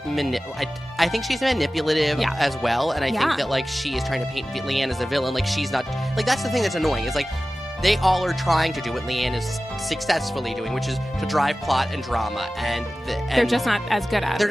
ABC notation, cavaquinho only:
X:1
M:2/4
L:1/8
Q:1/4=125
K:F
V:1 name="Cavaquinho"
[FAcf] z [FAcf] z | [DBdf] z [DBdf] [DBdf] | [EGce] z [EGce] z | [FAcf] z [FAcf] z |
[K:C] [EGce] z [EGce] z | [FAcf] z [FAcf] z | [EGce] z [EGce] [EGce] | [DGBd] z [DGBd] z |
[FAcf] z [FAcf] [FAcf] | [DAdf] z [DAdf] z | [EGce] z [FGBd] [FGBd] | [EGce] z [EGce] z |
[K:F] [FAcf] z [FAcf] [FAcf] | [DAdf] z [DAdf] [DAdf] | [FB_df] z [FBdf] [FBdf] |]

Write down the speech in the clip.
Mani- I, I think she's manipulative Yeah. as well, and I Yeah. think that like she is trying to paint Leanne as a villain. Like she's not like that's the thing that's annoying is like they all are trying to do what Leanne is successfully doing, which is to drive plot and drama, and, the, and They're just not as good at they're it.